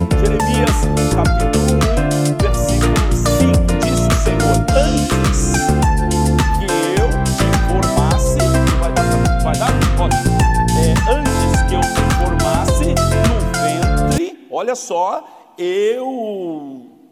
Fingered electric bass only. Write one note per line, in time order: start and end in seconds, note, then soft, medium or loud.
0.11 0.34 D2 loud
0.40 0.62 D2 medium
0.82 1.05 D2 medium
1.11 1.45 A1 medium
1.54 1.88 D2 loud
1.97 2.31 D3 medium
2.40 2.62 A#1 loud
2.68 2.91 A#1 medium
3.11 3.34 A#1 medium
3.40 3.74 F2 medium
3.83 4.16 A#1 loud
4.25 4.59 A1 medium
4.68 5.02 D2 loud
5.11 5.56 C2 medium
5.68 6.58 D2 loud
6.97 7.31 C2 loud
7.40 7.85 A1 medium
7.97 8.76 C2 loud
8.97 9.53 A#1 loud
9.68 10.13 G1 medium
10.25 11.04 A#1 loud
11.26 11.82 F1 loud
11.97 12.42 E1 medium
12.54 13.44 F1 loud
13.83 14.16 D2 loud